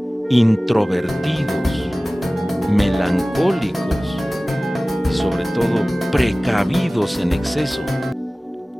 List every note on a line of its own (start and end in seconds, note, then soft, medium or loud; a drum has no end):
0.24 0.82 A#4 medium
0.81 1.35 C5 medium
1.08 1.57 F2 medium
1.08 1.63 F3 medium
1.08 1.47 C4 medium
1.08 1.21 F4 soft
1.08 1.47 F4 medium
1.08 1.22 G4 soft
1.08 1.47 G4 medium
1.08 1.22 C5 medium
1.08 1.22 F5 medium
1.08 pandeiro medium
1.08 tamborim medium
1.08 shaker medium
1.08 surdo medium
1.23 1.35 G4 soft
1.23 1.35 C5 medium
1.23 1.35 F5 medium
1.23 pandeiro soft
1.23 tamborim medium
1.23 shaker soft
1.35 1.94 C5 medium
1.35 muted cavaquinho stroke soft
1.35 pandeiro medium
1.35 surdo soft
1.48 1.74 C4 medium
1.48 1.74 F4 medium
1.48 1.63 G4 soft
1.48 1.74 G4 medium
1.48 1.63 C5 medium
1.48 1.62 F5 medium
1.48 pandeiro medium
1.48 tamborim medium
1.48 shaker medium
1.64 2.13 F2 medium
1.64 2.19 C3 medium
1.64 1.78 F4 soft
1.64 1.78 G4 soft
1.64 1.79 C5 soft
1.64 1.78 F5 soft
1.64 pandeiro medium
1.64 tamborim medium
1.64 shaker medium
1.64 surdo loud
1.79 2.04 C4 medium
1.79 2.04 F4 medium
1.79 1.91 G4 soft
1.79 2.04 G4 medium
1.79 1.92 C5 medium
1.79 1.92 F5 medium
1.79 pandeiro soft
1.79 shaker soft
1.92 2.20 F4 medium
1.92 2.20 G4 medium
1.92 2.23 G#4 medium
1.92 2.20 C5 medium
1.92 2.21 F5 medium
1.92 pandeiro medium
1.92 tamborim medium
2.06 2.30 A#3 medium
2.06 2.31 D4 medium
2.06 2.31 G#4 medium
2.06 pandeiro medium
2.06 shaker medium
2.06 surdo soft
2.21 2.70 F2 medium
2.21 2.76 F3 medium
2.21 2.34 D4 soft
2.21 2.48 A#4 medium
2.21 2.35 A#4 soft
2.21 2.35 F5 soft
2.21 2.35 G#5 medium
2.21 pandeiro medium
2.21 tamborim medium
2.21 shaker medium
2.21 surdo medium
2.36 2.74 A#3 medium
2.36 2.75 D4 medium
2.36 2.75 G#4 medium
2.36 2.47 A#4 medium
2.36 2.48 F5 medium
2.36 2.48 G#5 medium
2.36 pandeiro soft
2.36 shaker soft
2.48 2.61 A#4 medium
2.48 muted cavaquinho stroke soft
2.48 pandeiro medium
2.48 tamborim medium
2.48 shaker medium
2.61 2.80 A#4 medium
2.61 2.91 A#4 medium
2.61 2.90 F5 medium
2.61 2.90 G#5 medium
2.61 pandeiro medium
2.61 shaker medium
2.61 surdo soft
2.78 3.26 D3 medium
2.78 3.32 F3 medium
2.78 3.16 A#3 medium
2.78 3.16 D4 medium
2.78 3.17 G#4 medium
2.78 3.07 D5 loud
2.78 pandeiro medium
2.78 shaker medium
2.78 surdo medium
2.92 3.04 A#4 medium
2.92 3.04 F5 medium
2.92 3.05 G#5 medium
2.92 pandeiro soft
2.92 tamborim medium
2.92 shaker soft
3.04 3.18 D4 soft
3.04 3.18 A#4 soft
3.04 3.20 C5 medium
3.04 3.17 F5 medium
3.04 3.16 G#5 medium
3.04 pandeiro medium
3.04 tamborim medium
3.17 3.72 A#3 medium
3.17 3.72 C#4 medium
3.17 3.72 G#4 medium
3.17 3.33 A#4 medium
3.17 3.48 C#5 medium
3.17 3.32 F5 medium
3.17 3.32 G#5 medium
3.17 pandeiro medium
3.17 shaker medium
3.17 surdo soft
3.33 3.89 D#3 medium
3.33 3.83 D#3 medium
3.33 3.47 D#4 soft
3.33 3.47 G#4 medium
3.33 3.48 C#5 medium
3.33 3.47 D#5 medium
3.33 pandeiro medium
3.33 tamborim medium
3.33 shaker medium
3.33 surdo medium
3.49 3.60 G#4 medium
3.49 3.61 C#5 medium
3.49 3.61 D#5 medium
3.49 3.63 F5 medium
3.49 pandeiro soft
3.49 tamborim medium
3.49 shaker soft
3.61 muted cavaquinho stroke soft
3.61 pandeiro medium
3.61 surdo soft
3.74 4.00 A#3 medium
3.74 4.00 C#4 medium
3.74 3.90 G#4 medium
3.74 4.01 G#4 medium
3.74 3.89 C#5 medium
3.74 3.89 D#5 medium
3.74 4.16 D#5 medium
3.74 pandeiro medium
3.74 tamborim medium
3.74 shaker medium
3.90 4.45 A#2 medium
3.90 4.40 D#3 medium
3.90 4.04 D#4 soft
3.90 4.04 G#4 soft
3.90 4.04 C#5 soft
3.90 4.04 D#5 medium
3.90 pandeiro medium
3.90 tamborim medium
3.90 shaker medium
3.90 surdo loud
4.05 4.30 A#3 medium
4.05 4.30 C#4 medium
4.05 4.17 G#4 soft
4.05 4.30 G#4 medium
4.05 4.17 C#5 medium
4.05 4.18 D#5 medium
4.05 pandeiro soft
4.05 shaker soft
4.17 4.46 D#4 medium
4.17 4.46 G#4 medium
4.17 4.46 C#5 medium
4.17 4.49 C#5 loud
4.17 4.47 D#5 medium
4.17 pandeiro medium
4.17 tamborim medium
4.17 shaker medium
4.32 4.57 G#3 medium
4.32 4.57 C4 medium
4.32 4.57 G4 medium
4.32 pandeiro medium
4.32 shaker medium
4.32 surdo soft
4.47 4.96 D#3 loud
4.47 5.02 D#3 medium
4.47 4.61 G4 soft
4.47 4.77 C5 loud
4.47 4.61 C5 medium
4.47 4.61 D#5 medium
4.47 4.61 G#5 soft
4.47 pandeiro medium
4.47 tamborim medium
4.47 shaker medium
4.47 surdo medium
4.62 5.00 G#3 medium
4.62 5.01 C4 medium
4.62 5.01 G4 medium
4.62 4.73 C5 medium
4.62 4.74 D#5 medium
4.62 4.74 G#5 medium
4.62 pandeiro soft
4.62 shaker soft
4.74 5.34 A#4 medium
4.74 muted cavaquinho stroke soft
4.74 pandeiro medium
4.74 tamborim medium
4.87 5.17 C5 soft
4.87 5.16 D#5 medium
4.87 5.16 G#5 medium
4.87 pandeiro medium
4.87 shaker medium
4.87 surdo soft
5.05 5.53 E3 medium
5.05 5.31 G#3 medium
5.05 5.32 C4 medium
5.05 5.32 G4 medium
5.05 pandeiro medium
5.05 shaker medium
5.05 surdo loud
5.19 5.31 C5 medium
5.19 5.31 D#5 medium
5.19 5.32 G#5 medium
5.19 pandeiro soft
5.19 tamborim medium
5.19 shaker soft
5.31 5.45 G4 soft
5.31 5.45 C5 soft
5.31 5.88 C5 loud
5.31 5.44 D#5 medium
5.31 5.43 G#5 medium
5.31 pandeiro medium
5.31 tamborim medium
5.45 5.98 D#3 medium
5.45 5.98 A3 medium
5.45 5.98 C4 medium
5.45 5.60 C5 medium
5.45 5.59 D#5 medium
5.45 5.59 G#5 medium
5.45 pandeiro medium
5.45 shaker medium
5.45 surdo soft
5.61 6.15 F2 medium
5.61 6.10 F3 medium
5.61 5.74 F4 soft
5.61 5.74 A4 soft
5.61 5.75 C5 medium
5.61 5.75 D#5 medium
5.61 pandeiro medium
5.61 tamborim medium
5.61 shaker medium
5.61 surdo medium
5.76 5.87 A4 medium
5.76 5.88 C5 medium
5.76 5.88 D#5 medium
5.76 pandeiro soft
5.76 tamborim medium
5.76 shaker soft
5.88 6.42 C5 medium
5.88 muted cavaquinho stroke soft
5.88 pandeiro medium
5.88 surdo soft
6.01 6.26 D#3 medium
6.01 6.27 A3 medium
6.01 6.27 C4 medium
6.01 6.16 A4 medium
6.01 6.16 C5 medium
6.01 6.15 D#5 medium
6.01 pandeiro medium
6.01 tamborim medium
6.01 shaker medium
6.18 6.72 C3 medium
6.18 6.66 F#3 medium
6.18 6.31 F4 medium
6.18 6.31 A4 soft
6.18 6.31 C5 medium
6.18 6.31 D#5 medium
6.18 pandeiro medium
6.18 tamborim medium
6.18 shaker medium
6.18 surdo loud
6.32 6.56 D#3 medium
6.32 6.57 A3 medium
6.32 6.57 C4 medium
6.32 6.43 A4 medium
6.32 6.44 C5 medium
6.32 6.44 D#5 medium
6.32 pandeiro soft
6.32 shaker soft
6.44 6.72 F4 medium
6.44 6.73 A4 medium
6.44 6.73 C5 medium
6.44 6.73 D#5 medium
6.44 pandeiro medium
6.44 tamborim medium
6.44 surdo soft
6.58 6.83 F3 medium
6.58 6.83 B3 medium
6.58 6.83 D4 medium
6.58 pandeiro medium
6.58 shaker medium
6.58 surdo soft
6.74 7.28 G2 medium
6.74 7.23 G3 medium
6.74 6.87 D4 medium
6.74 6.87 G4 soft
6.74 6.88 B4 medium
6.74 6.88 F5 medium
6.74 pandeiro medium
6.74 tamborim medium
6.74 shaker medium
6.74 surdo medium
6.89 7.27 F3 medium
6.89 7.27 B3 soft
6.89 7.27 D4 medium
6.89 7.01 G4 medium
6.89 7.01 B4 medium
6.89 7.01 F5 medium
6.89 pandeiro soft
6.89 shaker soft
7.01 7.60 B4 medium
7.01 muted cavaquinho stroke soft
7.01 pandeiro medium
7.01 tamborim medium
7.14 7.44 G4 medium
7.14 7.43 B4 medium
7.14 7.43 F5 medium
7.14 pandeiro medium
7.14 shaker medium
7.14 surdo soft
7.31 7.85 D3 medium
7.31 7.58 F3 medium
7.31 7.79 G3 medium
7.31 7.58 B3 medium
7.31 7.58 D4 medium
7.31 pandeiro medium
7.31 shaker medium
7.31 surdo loud
7.45 7.57 G4 soft
7.45 7.58 B4 medium
7.45 7.58 F5 medium
7.45 pandeiro soft
7.45 tamborim medium
7.45 shaker soft
7.58 7.72 D4 soft
7.58 7.72 G4 soft
7.58 7.71 B4 medium
7.58 8.12 C5 medium
7.58 7.70 F5 medium
7.58 pandeiro medium
7.58 tamborim medium
7.71 8.12 C4 medium
7.71 8.12 E4 medium
7.71 8.12 G4 medium
7.71 7.86 G4 medium
7.71 7.86 B4 medium
7.71 7.85 F5 medium
7.71 pandeiro medium
7.71 shaker medium
7.71 surdo soft
7.87 8.12 C3 medium
7.87 8.01 E4 medium
7.87 8.01 G4 medium
7.87 8.01 C5 medium
7.87 8.01 E5 medium
7.87 pandeiro medium
7.87 tamborim medium
7.87 shaker medium
7.87 surdo medium
8.02 8.12 G4 medium
8.02 8.12 C5 medium
8.02 8.12 E5 medium
8.02 pandeiro soft
8.02 tamborim medium
8.02 shaker soft